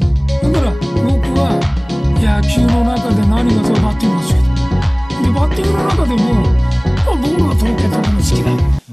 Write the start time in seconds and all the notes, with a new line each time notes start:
0.01 C#2 C#3 F3 G#3 B3 C#4 F4 B5, kick, closed hi-hat, tambourine
0.16 closed hi-hat, tambourine
0.29 C#5, open hi-hat, tambourine
0.42 B1 C#3 F3 G#3 B3 F4 C#5, tambourine, muted conga, high conga
0.55 G#4, kick, clap, closed hi-hat, tambourine
0.70 tambourine
0.81 C#3 F3 G#3 B3 F4, open hi-hat, tambourine, muted conga, low conga
0.96 G#2 C#5, closed hi-hat, tambourine
1.09 kick, closed hi-hat, tambourine
1.23 C#3 F3 G#3 B3 F4, cross-stick, tambourine, high conga
1.35 F2 F5, cross-stick, open hi-hat, tambourine, muted conga
1.49 C#3 F3 G#3 B3 F4, muted fingered electric bass stroke, closed hi-hat, tambourine
1.62 C#2, kick, clap, closed hi-hat, tambourine
1.76 closed hi-hat, tambourine, muted conga
1.89 C#3 F3 G#3 B3 F4, open hi-hat, tambourine, high conga
2.03 C#2, tambourine
2.15 C#2 C#3 F3 G#3 B3 F4, kick, closed hi-hat, tambourine
2.30 closed hi-hat, tambourine, muted conga
2.43 D#5, open hi-hat, tambourine
2.57 B1 C#3 F3 G#3 B3 F4, tambourine, high conga
2.69 F5, kick, clap, closed hi-hat, tambourine, muted conga
2.85 tambourine
2.96 C#3 F3 G#3 B3 F4, open hi-hat, tambourine, low conga
3.10 G#2, closed hi-hat, tambourine
3.23 kick, closed hi-hat, tambourine, muted conga
3.37 C#3 F3 G#3 B3 F4, cross-stick, tambourine, high conga
3.50 G#2, cross-stick, open hi-hat, tambourine
3.63 C#3 F3 G#3 B3 F4, muted fingered electric bass stroke, closed hi-hat, tambourine, muted conga
3.76 B2, kick, clap, closed hi-hat, tambourine
3.90 closed hi-hat, tambourine, low conga
4.03 D#3 F#3 A#3 B3 F#4, open hi-hat, tambourine, high conga, low conga
4.18 tambourine, muted conga
4.30 B1 D#3 F#3 A#3 B3 F#4, kick, closed hi-hat, tambourine
4.44 closed hi-hat, tambourine
4.57 open hi-hat, tambourine, muted conga
4.71 F#1 D#3 F#3 A#3 B3 F#4, tambourine, high conga
4.83 kick, clap, closed hi-hat, tambourine
4.98 tambourine
5.10 D#3 F#3 A#3 B3 F#4, open hi-hat, tambourine, muted conga, low conga
5.24 F#2, closed hi-hat, tambourine
5.37 kick, closed hi-hat, tambourine
5.51 D#3 F#3 A#3 B3 F#4, cross-stick, tambourine, muted conga, high conga
5.64 D#2, cross-stick, open hi-hat, tambourine
5.78 D#3 F#3 A#3 B3 F#4, muted fingered electric bass stroke, closed hi-hat, tambourine
5.91 B1, kick, clap, closed hi-hat, tambourine
6.05 closed hi-hat, tambourine, muted conga
6.17 D#3 F#3 A#3 B3 F#4, open hi-hat, tambourine, high conga
6.32 B1, tambourine
6.44 B1 D#3 F#3 A#3 B3 F#4, kick, closed hi-hat, tambourine, muted conga
6.59 closed hi-hat, tambourine
6.71 open hi-hat, tambourine
6.85 F#1 D#3 F#3 A#3 B3 F#4, tambourine, high conga
6.98 kick, clap, closed hi-hat, tambourine, muted conga
7.12 closed hi-hat, tambourine
7.24 D#3 F#3 A#3 B3 F#4, open hi-hat, tambourine, low conga
7.39 F#2, closed hi-hat, tambourine, muted conga
7.51 kick, closed hi-hat, tambourine
7.65 D#3 F#3 A#3 B3 F#4, cross-stick, tambourine, high conga
7.78 F#2, cross-stick, open hi-hat, tambourine
7.92 D#3 F#3 A#3 B3 F#4, closed hi-hat, tambourine, muted conga
8.05 kick, clap, closed hi-hat, tambourine
8.19 D#2, kick, closed hi-hat, tambourine, low conga
8.31 B2 D#3 F#3 A#3 B3 F#4, open hi-hat, tambourine, muted conga, high conga, low conga
8.46 B2, tambourine
8.58 C#2 C#3 F3 G#3 B3 D#4 F4 D#5, kick, closed hi-hat, tambourine
8.73 closed hi-hat, tambourine